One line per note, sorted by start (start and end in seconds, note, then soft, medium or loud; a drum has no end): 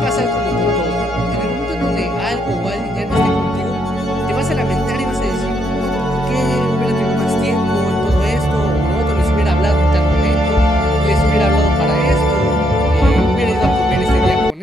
0.00 3.11 A#1 medium
0.00 0.08 A#2 soft
0.00 0.08 G#3 soft
0.00 2.91 G#4 medium
0.00 3.12 G#4 soft
0.00 3.08 C#5 medium
0.00 2.87 F5 medium
0.00 3.12 F5 soft
0.00 1.77 G#5 soft
0.17 0.24 A#1 soft
0.17 0.24 A#2 soft
0.17 0.24 A#3 soft
0.34 0.41 A#2 soft
0.34 0.40 G#3 soft
0.50 0.57 A#1 soft
0.50 0.57 A#2 soft
0.50 0.57 C#4 soft
0.50 0.73 C#4 soft
0.50 0.74 G#4 soft
0.66 0.73 A#2 soft
0.66 0.72 G#3 soft
0.99 1.06 A#2 soft
0.99 1.06 G#3 soft
1.16 1.23 A#1 soft
1.16 1.23 A#2 soft
1.16 1.23 C#4 soft
1.31 1.39 A#2 soft
1.31 1.38 G#3 soft
1.47 1.55 A#1 soft
1.47 1.56 A#2 soft
1.47 1.54 A#3 soft
1.80 1.88 A#1 soft
1.80 1.88 A#2 soft
1.80 1.87 C#4 soft
1.80 2.04 C#4 soft
1.80 2.05 G#4 soft
1.97 2.05 A#2 soft
1.97 2.03 G#3 soft
2.13 2.21 A#1 soft
2.13 2.21 A#2 soft
2.13 2.20 A#3 soft
2.13 3.08 G5 soft
2.30 2.38 A#2 soft
2.30 2.37 G#3 soft
2.46 2.53 A#1 soft
2.46 2.54 A#2 soft
2.46 2.52 C#4 soft
2.63 2.70 A#2 soft
2.63 2.70 G#3 soft
2.78 2.86 A#1 soft
2.78 2.86 A#2 soft
2.78 2.85 A#3 soft
2.95 3.02 A#2 soft
2.95 3.01 G#3 soft
3.10 8.06 F#1 medium
3.10 8.06 F#2 medium
3.10 8.05 A3 medium
3.10 8.05 C#4 soft
3.10 8.05 F#4 medium
3.10 8.06 A4 medium
3.10 8.06 A4 soft
3.10 8.06 C#5 medium
3.10 8.05 F#5 medium
3.10 8.68 F#5 medium
3.10 taiko medium
3.74 5.57 G#5 soft
5.94 7.76 B5 soft
8.08 13.01 D2 medium
8.08 12.97 D2 soft
8.08 12.84 F3 medium
8.08 12.84 A3 medium
8.08 12.97 D4 soft
8.08 12.97 A4 soft
8.08 12.98 A4 soft
8.08 13.01 D5 soft
8.08 13.01 A5 soft
8.08 taiko medium
8.71 13.02 F5 medium
8.71 taiko medium
9.18 taiko medium
9.63 taiko medium
10.11 taiko medium
10.57 taiko medium
11.18 taiko medium
11.63 taiko medium
11.80 13.59 B4 soft
11.80 13.59 B5 soft
12.09 taiko medium
12.40 taiko low-mid medium
12.55 taiko high medium
12.71 taiko low-mid medium
12.87 taiko low medium
13.01 13.08 F#1 medium
13.01 14.50 F#1 medium
13.01 13.07 F#2 medium
13.01 13.89 F#2 medium
13.01 14.50 A3 medium
13.01 13.08 C#4 medium
13.01 14.50 F#4 medium
13.01 14.50 A4 medium
13.01 14.50 C#5 soft
13.01 14.50 F#5 medium
13.01 taiko medium
13.16 13.22 F#2 medium
13.16 13.24 F#3 soft
13.47 13.53 F#2 medium
13.47 13.53 F#3 soft
13.62 13.69 F#1 medium
13.62 13.68 F#2 medium
13.62 13.68 C#4 medium
13.62 taiko medium
13.92 13.99 F#1 medium
13.92 13.99 F#2 medium
13.92 13.98 A3 soft
14.08 14.14 F#2 medium
14.08 14.14 C#4 medium
14.08 taiko medium
14.23 14.30 F#1 medium
14.23 14.30 F#2 soft
14.23 14.29 F#3 soft
14.38 14.45 F#2 medium
14.38 14.45 A3 medium